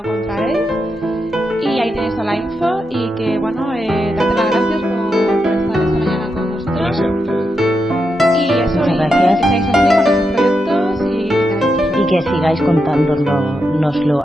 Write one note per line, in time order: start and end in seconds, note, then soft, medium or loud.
0.04 0.37 A2 soft
0.04 0.34 A4 medium
0.37 0.61 E3 soft
0.37 0.62 A3 soft
0.37 0.62 E4 soft
0.37 0.54 C5 medium
0.54 0.70 D5 medium
0.69 0.93 E3 soft
0.69 0.93 A3 soft
0.69 0.93 E4 soft
0.69 1.29 C5 medium
1.01 1.25 E3 soft
1.01 1.25 A3 soft
1.01 1.25 E4 soft
1.33 1.57 E3 soft
1.33 1.57 A3 soft
1.33 1.57 E4 soft
1.33 1.49 B4 medium
1.50 1.66 A4 medium
1.65 1.89 E3 soft
1.65 1.89 A3 soft
1.65 1.89 E4 soft
1.65 1.97 G4 medium
1.97 2.29 G#2 medium
1.97 3.56 B4 medium
2.30 2.53 E3 soft
2.30 2.53 B3 soft
2.30 2.53 E4 soft
2.62 2.84 E3 soft
2.62 2.85 B3 soft
2.62 2.85 E4 soft
2.94 3.24 A2 medium
3.26 3.48 E3 soft
3.26 3.48 C4 soft
3.26 3.49 E4 soft
3.57 3.79 E3 soft
3.57 3.80 C4 soft
3.57 3.80 E4 soft
3.88 4.19 E2 medium
3.88 4.16 G4 medium
4.20 4.43 G3 soft
4.20 4.43 B3 soft
4.20 4.43 E4 medium
4.20 4.35 B4 medium
4.37 4.51 C5 medium
4.52 4.74 G3 soft
4.52 4.74 B3 soft
4.52 4.74 E4 medium
4.52 5.09 B4 medium
4.82 5.05 G3 soft
4.82 5.05 B3 soft
4.82 5.05 E4 medium
5.12 5.35 G3 medium
5.12 5.35 B3 soft
5.12 5.36 E4 medium
5.12 5.28 A4 medium
5.28 5.44 G4 medium
5.44 5.67 G3 medium
5.44 5.67 B3 soft
5.44 5.63 E4 medium
5.74 6.05 D#2 medium
5.74 6.06 F#4 medium
6.06 6.28 F#3 medium
6.06 6.28 B3 medium
6.06 6.29 F#4 medium
6.36 6.59 F#3 soft
6.36 6.59 B3 medium
6.36 6.59 F#4 medium
6.67 6.97 E2 medium
6.97 7.19 G3 medium
6.97 7.20 B3 medium
6.97 7.20 E4 medium
7.28 7.50 G3 medium
7.28 7.50 B3 medium
7.28 7.51 E4 medium
7.58 7.89 A2 medium
7.58 8.16 A4 medium
7.90 8.12 F3 medium
7.90 8.12 C4 medium
7.90 8.12 F4 medium
8.20 8.42 F3 medium
8.20 8.42 C4 medium
8.20 8.43 F4 medium
8.20 8.51 E5 loud
8.49 8.80 A2 medium
8.49 9.12 D5 medium
8.80 9.03 F3 medium
8.80 9.03 C4 medium
8.80 9.04 D4 medium
9.11 9.35 F3 medium
9.11 9.35 C4 medium
9.11 9.35 D4 medium
9.11 9.31 F5 loud
9.43 9.74 G2 medium
9.43 9.75 G5 loud
9.74 9.97 G3 medium
9.74 9.97 B3 medium
9.74 9.98 D4 medium
9.74 9.90 F5 loud
9.90 10.06 E5 loud
10.06 10.29 G3 medium
10.06 10.29 B3 medium
10.06 10.29 D4 medium
10.06 10.34 D5 loud
10.37 10.60 G3 medium
10.37 10.60 B3 soft
10.37 10.61 D4 medium
10.37 10.93 B4 loud
10.69 10.91 G3 medium
10.69 10.92 B3 medium
10.69 10.92 D4 medium
10.99 11.22 G3 soft
10.99 11.22 B3 medium
10.99 11.23 D4 medium
11.30 11.61 A2 medium
11.30 11.49 A4 medium
11.61 11.85 E3 soft
11.61 11.85 C4 soft
11.61 11.78 C5 loud
11.79 11.95 D5 medium
11.93 12.17 E3 soft
11.93 12.18 C4 medium
11.93 12.26 C5 medium
12.26 12.59 F2 medium
12.26 12.59 B4 medium
12.59 12.84 D3 soft
12.59 12.84 C4 soft
12.59 12.85 D4 medium
12.59 12.76 A4 medium
12.77 12.93 G4 medium
12.93 13.18 D3 soft
12.93 13.19 C4 soft
12.93 13.19 D4 soft
12.93 13.27 A4 medium
13.26 13.60 G2 medium
13.26 14.21 B4 medium
13.61 13.85 D3 soft
13.61 13.85 B3 soft
13.61 13.86 D4 soft
13.94 14.18 D3 soft
13.94 14.18 B3 soft
13.94 14.19 D4 soft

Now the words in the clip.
encontraréis. Y ahí tenéis toda la info y que, bueno, eh, date las gracias por, por estar esta mañana con nosotros. Gracias a ustedes. Y eso, Muchas y que seáis así con esos proyectos y que tengáis mucha suerte. Y que sigáis contándonoslo